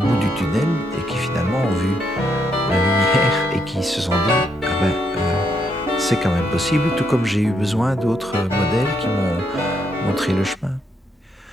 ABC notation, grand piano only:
X:1
M:4/4
L:1/8
Q:"Swing" 1/4=114
K:A
V:1 name="Grand piano"
[A,,,C,]2 [G,A,C] z E,,,2 [G,A,C] z | [=C,,E,]2 [_B,=CDE] z =G,,,2 [B,CDE] z | D,,2 [CDF] z A,,,2 [CDF] z | C,,2 [B,CE] z F,,2 [F,^A,E] z |
B,,,2 [A,B,CD] z [F,,,F,,]2 [A,B,CD] z |]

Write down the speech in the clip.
bout du tunnel et qui finalement ont vu la lumière et qui se sont dit ah ben euh, c'est quand même possible, tout comme j'ai eu besoin d'autres modèles qui m'ont montré le chemin.